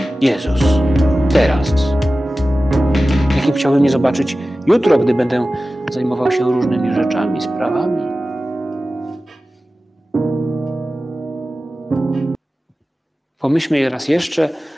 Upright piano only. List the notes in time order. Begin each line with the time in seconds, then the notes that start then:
Already playing: B2 F#3 A#3 C4 C#4
0.60 C#3 F3 C4
0.65 D#4
0.96 E3 C4 C#4
1.01 F3 D#4
2.71 C#3 F3 C4
2.76 D#4
3.43 C#4
3.79 F#2 F3 A#3
4.84 G#4
6.25 F#4
6.62 G#2 F#3 C4
6.96 D#4
7.67 F4
10.14 B2 D#3 A#3
11.90 C#3 F3 C4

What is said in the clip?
Jezus teraz? Jakim chciałbym mnie zobaczyć jutro, gdy będę zajmował się różnymi rzeczami, sprawami? Pomyślmy raz jeszcze